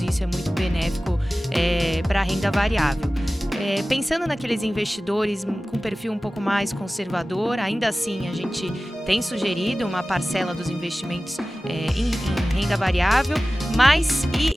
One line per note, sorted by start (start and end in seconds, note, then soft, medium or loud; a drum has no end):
0.00 0.30 D#3 medium
0.00 0.30 F#3 medium
0.00 0.30 A#3 medium
0.00 0.30 C#4 medium
0.00 0.30 D#4 loud
0.00 3.97 F5 medium
0.08 0.18 D#2 medium
0.08 3.97 F#3 medium
0.08 3.97 C#4 medium
0.08 3.97 A#4 medium
0.08 kick loud
0.08 closed hi-hat medium
0.32 0.43 D#3 medium
0.32 0.43 F#3 medium
0.32 0.43 A#3 medium
0.32 0.43 C#4 medium
0.32 0.43 F4 medium
0.32 open hi-hat loud
0.32 low conga medium
0.46 0.54 G#2 medium
0.46 0.79 D#3 loud
0.46 0.79 F#3 medium
0.46 0.79 A#3 medium
0.46 0.79 C#4 medium
0.46 0.79 D#4 loud
0.46 closed hi-hat medium
0.46 muted conga medium
0.57 kick loud
0.57 snare loud
0.57 closed hi-hat medium
0.70 0.79 D#2 medium
0.70 high conga medium
0.82 1.00 D#1 medium
0.82 0.99 D#3 medium
0.82 0.99 F#3 medium
0.82 0.99 A#3 medium
0.82 0.99 C#4 medium
0.82 0.99 F4 loud
0.82 open hi-hat medium
0.82 high conga medium
0.82 low conga medium
0.95 closed hi-hat medium
1.06 1.25 G#2 loud
1.06 kick loud
1.06 closed hi-hat medium
1.30 1.41 C#2 loud
1.30 1.49 G#4 medium
1.30 open hi-hat loud
1.30 high conga medium
1.44 1.52 C3 medium
1.44 closed hi-hat medium
1.55 1.91 F#4 medium
1.55 kick loud
1.55 snare loud
1.55 closed hi-hat medium
1.80 2.27 D#3 loud
1.80 2.27 F#3 medium
1.80 2.27 A#3 medium
1.80 2.27 C#4 medium
1.80 2.27 F4 loud
1.80 open hi-hat medium
1.80 muted conga medium
1.80 low conga medium
1.93 2.02 D#2 loud
1.93 closed hi-hat medium
1.93 high conga medium
2.05 2.14 D#2 medium
2.05 kick loud
2.05 closed hi-hat medium
2.29 2.39 D#3 medium
2.29 2.39 F#3 medium
2.29 2.39 A#3 medium
2.29 2.39 C#4 medium
2.29 2.39 F4 loud
2.29 open hi-hat loud
2.29 low conga loud
2.43 2.51 G#2 medium
2.43 2.76 D#3 medium
2.43 2.76 F#3 medium
2.43 2.76 A#3 medium
2.43 2.76 C#4 medium
2.43 2.76 F4 medium
2.43 closed hi-hat medium
2.43 muted conga medium
2.54 kick loud
2.54 snare loud
2.54 closed hi-hat medium
2.67 2.75 D#2 medium
2.67 high conga medium
2.78 2.97 D#1 loud
2.78 2.96 D#3 medium
2.78 2.96 F#3 medium
2.78 2.96 A#3 medium
2.78 2.96 C#4 medium
2.78 2.96 D#4 loud
2.78 2.96 D#4 medium
2.78 open hi-hat medium
2.78 high conga medium
2.78 low conga loud
2.92 closed hi-hat medium
3.03 3.13 C#2 loud
3.03 3.21 C#4 medium
3.03 kick loud
3.03 closed hi-hat medium
3.16 3.38 D#3 medium
3.16 3.38 F#3 medium
3.16 3.38 A#3 medium
3.16 3.38 C#4 medium
3.16 3.38 F4 medium
3.16 snare soft
3.16 muted conga medium
3.28 3.37 C#2 medium
3.28 open hi-hat loud
3.28 high conga medium
3.41 3.49 D#1 loud
3.41 3.74 D#3 medium
3.41 3.74 F#3 medium
3.41 3.74 A#3 medium
3.41 3.74 C#4 medium
3.41 3.74 F4 medium
3.41 closed hi-hat medium
3.41 muted conga soft
3.52 snare loud
3.52 closed hi-hat medium
3.77 4.23 C#3 medium
3.77 4.23 G#3 medium
3.77 4.23 A#3 medium
3.77 4.23 C4 medium
3.77 4.23 D#4 loud
3.77 open hi-hat medium
3.90 4.01 D#4 medium
3.90 closed hi-hat medium
3.90 muted conga medium
3.90 high conga medium
4.01 7.91 A#2 medium
4.01 11.84 A#3 medium
4.01 7.91 F4 medium
4.01 7.91 G#4 medium
4.01 5.96 C5 medium
4.01 crash medium
4.26 4.36 C#3 medium
4.26 4.36 G#3 medium
4.26 4.36 A#3 medium
4.26 4.36 C4 medium
4.26 4.36 F4 medium
4.26 low conga loud
4.39 4.72 C#3 loud
4.39 4.72 G#3 medium
4.39 4.72 A#3 medium
4.39 4.72 C4 medium
4.39 4.72 D#4 loud
4.39 muted conga soft
4.50 snare loud
4.64 high conga medium
4.75 4.93 C#3 medium
4.75 4.93 G#3 medium
4.75 4.93 A#3 medium
4.75 4.93 C4 medium
4.75 4.93 F4 medium
4.75 high conga medium
4.75 low conga medium
5.24 high conga medium
5.49 snare loud
5.73 6.20 C#3 loud
5.73 6.20 G#3 medium
5.73 6.20 A#3 medium
5.73 6.20 C4 medium
5.73 6.20 F4 loud
5.73 muted conga medium
5.73 low conga medium
5.87 high conga medium
5.98 11.84 A#4 medium
6.22 6.33 C#3 medium
6.22 6.33 G#3 medium
6.22 6.33 A#3 medium
6.22 6.33 C4 medium
6.22 6.33 F4 loud
6.22 low conga loud
6.36 6.69 C#3 medium
6.36 6.69 G#3 medium
6.36 6.69 A#3 medium
6.36 6.69 C4 medium
6.36 6.69 F4 medium
6.36 muted conga medium
6.47 snare loud
6.61 high conga medium
6.72 6.89 C#3 medium
6.72 6.89 G#3 medium
6.72 6.89 A#3 medium
6.72 6.89 C4 medium
6.72 6.89 D#4 medium
6.72 high conga medium
6.72 low conga loud
7.10 7.31 C#3 medium
7.10 7.31 G#3 medium
7.10 7.31 A#3 medium
7.10 7.31 C4 medium
7.10 7.31 F4 medium
7.10 snare soft
7.10 muted conga medium
7.21 high conga medium
7.34 7.67 C#3 medium
7.34 7.68 G#3 medium
7.34 7.68 A#3 medium
7.34 7.68 C4 medium
7.34 7.68 F4 medium
7.34 muted conga soft
7.45 snare loud
7.70 8.17 D#3 medium
7.70 8.17 F#3 medium
7.70 8.17 A#3 medium
7.70 8.17 C#4 medium
7.70 8.17 D#4 loud
7.84 high conga medium
7.95 11.84 D#3 medium
7.95 11.84 F#3 medium
7.95 11.84 F4 medium
7.95 8.30 A#4 loud
7.95 11.87 D#5 medium
7.95 11.87 D#6 medium
8.19 8.30 D#3 medium
8.19 8.30 F#3 medium
8.19 8.30 A#3 medium
8.19 8.30 C#4 medium
8.19 8.30 F4 medium
8.19 low conga medium
8.33 8.66 D#3 loud
8.33 8.66 F#3 medium
8.33 8.66 A#3 medium
8.33 8.66 C#4 medium
8.33 8.66 D#4 loud
8.33 8.70 G#4 loud
8.33 muted conga soft
8.44 snare loud
8.57 high conga medium
8.68 8.86 D#3 medium
8.68 8.86 F#3 medium
8.68 8.86 A#3 medium
8.68 8.86 C#4 medium
8.68 8.86 F4 loud
8.68 8.80 F#4 medium
8.68 high conga medium
8.68 low conga medium
8.93 9.32 D#5 loud
9.18 high conga medium
9.31 9.62 C#5 loud
9.42 snare loud
9.61 9.67 D#5 medium
9.67 10.13 D#3 loud
9.67 10.13 F#3 medium
9.67 10.13 A#3 medium
9.67 10.13 C#4 medium
9.67 10.13 F4 loud
9.67 9.78 C#5 medium
9.67 muted conga soft
9.67 low conga medium
9.80 high conga medium
9.92 10.61 D#5 medium
10.16 10.26 D#3 loud
10.16 10.26 F#3 medium
10.16 10.26 A#3 medium
10.16 10.26 C#4 medium
10.16 10.26 F4 loud
10.16 low conga medium
10.30 10.63 D#3 medium
10.30 10.63 F#3 medium
10.30 10.63 A#3 medium
10.30 10.63 C#4 medium
10.30 10.63 F4 medium
10.30 muted conga medium
10.40 snare loud
10.54 high conga medium
10.65 10.83 D#3 medium
10.65 10.83 F#3 medium
10.65 10.83 A#3 medium
10.65 10.83 C#4 medium
10.65 10.83 D#4 medium
10.65 high conga medium
10.65 low conga loud
11.03 11.25 D#3 medium
11.03 11.25 F#3 medium
11.03 11.25 A#3 medium
11.03 11.25 C#4 medium
11.03 11.25 F4 medium
11.03 snare soft
11.03 muted conga medium
11.14 high conga medium
11.28 muted conga soft
11.39 snare loud
11.64 12.10 C#3 medium
11.64 12.10 G#3 medium
11.64 12.10 A#3 medium
11.64 12.10 C4 medium
11.64 12.10 G#4 medium
11.76 high conga medium
11.88 11.98 A#1 medium
11.88 14.52 G#4 medium
11.88 14.52 C5 medium
11.88 14.52 D#5 medium
11.88 14.52 F5 medium
11.88 14.52 D#6 medium
11.88 kick loud
11.88 closed hi-hat medium
11.88 crash loud
12.13 12.23 C#3 medium
12.13 12.23 G#3 medium
12.13 12.23 A#3 medium
12.13 12.23 C4 medium
12.13 12.23 F4 medium
12.13 finger snap medium
12.13 snare soft
12.13 open hi-hat loud
12.26 12.34 D#2 medium
12.26 12.59 C#3 loud
12.26 12.59 G#3 medium
12.26 12.59 A#3 medium
12.26 12.59 C4 medium
12.26 12.59 D#4 loud
12.26 closed hi-hat medium
12.26 muted conga medium
12.26 low conga medium
12.37 kick loud
12.37 snare loud
12.37 closed hi-hat medium
12.50 12.59 A#1 medium
12.50 finger snap medium
12.50 high conga medium
12.62 12.81 A#2 medium
12.62 12.79 C#3 medium
12.62 12.79 G#3 medium
12.62 12.80 A#3 medium
12.62 12.80 C4 medium
12.62 12.80 F4 loud
12.62 open hi-hat loud
12.62 high conga medium
12.75 closed hi-hat medium
12.87 13.05 D#2 loud
12.87 kick loud
12.87 closed hi-hat medium
13.11 13.21 G#1 loud
13.11 13.29 G#4 loud
13.11 open hi-hat loud
13.11 high conga medium
13.25 13.33 F2 medium
13.25 closed hi-hat medium
13.36 13.71 F4 medium
13.36 kick loud
13.36 snare loud
13.36 closed hi-hat medium
13.60 14.07 C#3 loud
13.60 14.07 G#3 medium
13.60 14.07 A#3 medium
13.60 14.07 C4 medium
13.60 14.07 F4 loud
13.60 open hi-hat medium
13.60 muted conga medium
13.74 13.82 A#1 loud
13.74 13.90 D#4 medium
13.74 closed hi-hat medium
13.74 high conga medium
13.74 low conga loud
13.85 13.95 A#1 medium
13.85 kick loud
13.85 closed hi-hat medium
14.10 14.20 C#3 medium
14.10 14.20 G#3 medium
14.10 14.20 A#3 medium
14.10 14.20 C4 medium
14.10 14.27 C#4 medium
14.10 14.20 F4 loud
14.10 finger snap medium
14.10 open hi-hat loud
14.23 14.31 D#2 medium
14.23 14.52 C#3 medium
14.23 14.52 G#3 medium
14.23 14.52 A#3 medium
14.23 14.52 C4 medium
14.23 14.52 F4 medium
14.23 closed hi-hat medium
14.23 muted conga medium
14.23 low conga loud
14.34 kick loud
14.34 snare loud
14.34 closed hi-hat medium
14.48 14.52 A#1 medium
14.48 finger snap medium
14.48 high conga medium